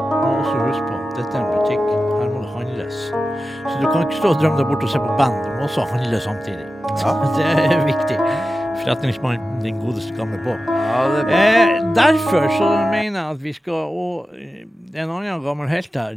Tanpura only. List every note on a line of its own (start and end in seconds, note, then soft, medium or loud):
0.00 1.28 C#2 soft
0.00 1.90 G#2 soft
0.00 0.04 C#3 soft
0.00 0.67 C#3 soft
0.67 2.53 C#3 soft
1.28 3.76 C#2 soft
1.90 4.37 G#2 soft
2.53 3.14 C#3 soft
3.14 5.00 C#3 soft
3.76 6.24 C#2 soft
4.38 6.86 G#2 soft
5.00 5.62 C#3 soft
5.62 7.48 C#3 medium
6.25 8.70 C#2 soft
6.86 9.34 G#2 soft
7.48 8.09 C#3 medium
8.09 9.95 C#3 soft
8.70 11.20 C#2 soft
9.35 11.82 G#2 soft
9.95 10.58 C#3 soft
10.58 12.43 C#3 medium
11.20 13.03 C#2 soft
11.82 13.03 G#2 soft
12.43 13.03 C#3 medium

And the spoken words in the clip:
må også huske på at dette er en butikk. Her må det handles. Så du kan ikke stå og drømme deg bort og se på band. Du må også handle samtidig. Ja. Det er viktig. Forretningsmannen, din godeste gamle Bob. ja. Eh, derfor så mener jeg at vi skal Og eh, en annen gammel helt her,